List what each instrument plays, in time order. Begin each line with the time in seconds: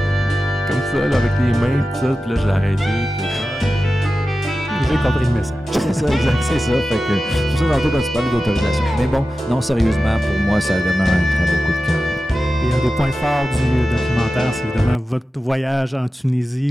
Already playing: fingered electric bass G1, tonewheel organ B3 F4 G4, upright piano D4 F4 A4 B4, harmonica D5
0.28 upright piano D4 F4 A4 D5, closed hi-hat
0.70 upright piano D4 F4 A4 D5, closed hi-hat
1.11 fingered electric bass G1, upright piano D4 F4 A4 D5, snare, closed hi-hat
1.53 upright piano D4 F4 A4 D5, closed hi-hat
1.93 upright piano D4 F4 A4 D5, closed hi-hat
2.36 fingered electric bass G1, upright piano D4 F4 A4 D5, kick, closed hi-hat
2.77 upright piano D4 F4 A4 B4, harmonica G5, closed hi-hat
3.18 upright piano D4 F4 A4 D5, closed hi-hat
3.24 harmonica E5
3.44 harmonica D5
3.60 fingered electric bass G1, upright piano D4 F4 A4 B4, harmonica B4, snare, closed hi-hat
3.85 harmonica A4
4.01 upright piano D4 F4 A4 B4, closed hi-hat
4.06 harmonica G#4
4.26 harmonica G4
4.42 upright piano D4 F4 A4 D5, closed hi-hat
4.47 harmonica E4
4.68 harmonica D4
4.83 fingered electric bass D2, tonewheel organ C4 D4 F#4, upright piano E4 F#4 A4 C5, kick, closed hi-hat
4.88 harmonica D4
5.24 upright piano E4 F#4 A4 C5, closed hi-hat
5.66 upright piano E4 F#4 A4 B4, closed hi-hat
6.07 fingered electric bass D2, upright piano E4 F#4 A4 D5, snare, closed hi-hat
6.11 harmonica B4
6.33 harmonica F#4
6.48 upright piano E4 F#4 A4 C5, closed hi-hat
6.53 harmonica B4
6.72 harmonica B4
6.90 upright piano E4 F#4 A4 C5, harmonica F#4, closed hi-hat
7.15 harmonica B4
7.31 fingered electric bass D2, upright piano E4 F#4 A4 C5, harmonica B4, kick, closed hi-hat
7.56 harmonica F#4
7.73 upright piano E4 F#4 A4 B4, harmonica B4, closed hi-hat
7.99 harmonica B4
8.14 upright piano E4 F#4 A4 C5, harmonica F#4, closed hi-hat
8.40 harmonica B4
8.55 fingered electric bass D2, upright piano E4 F#4 A4 C5, snare, closed hi-hat
8.62 harmonica C5
8.97 upright piano E4 F#4 A4 C5, closed hi-hat
9.38 upright piano E4 F#4 A4 C5, closed hi-hat
9.79 fingered electric bass D2, tonewheel organ C4 D4 F#4, upright piano E4 F#4 A4 B4, kick, closed hi-hat
9.85 harmonica D5
10.22 upright piano E4 F#4 A4 D5, closed hi-hat
10.63 upright piano E4 F#4 A4 C5, snare, closed hi-hat
11.05 fingered electric bass D2, upright piano E4 F#4 A4 C5, snare, closed hi-hat
11.47 upright piano E4 F#4 A4 C5, closed hi-hat
11.88 upright piano E4 F#4 A4 B4, closed hi-hat
12.29 fingered electric bass D2, upright piano E4 F#4 A4 B5, kick, closed hi-hat
12.33 harmonica C5
12.71 upright piano E4 F#4 A4 C5, harmonica C5, closed hi-hat
13.12 upright piano E4 F#4 A4 C5, harmonica A4, closed hi-hat
13.54 fingered electric bass D2, upright piano E4 F#4 A4 C5, harmonica A4, snare
13.94 upright piano E4 F#4 A4 C5, snare
14.17 snare
14.37 upright piano E4 F#4 A4 C5, snare
14.77 fingered electric bass G1, tonewheel organ B3 F4 G4, upright piano D4 F4 A4 B4, kick, closed hi-hat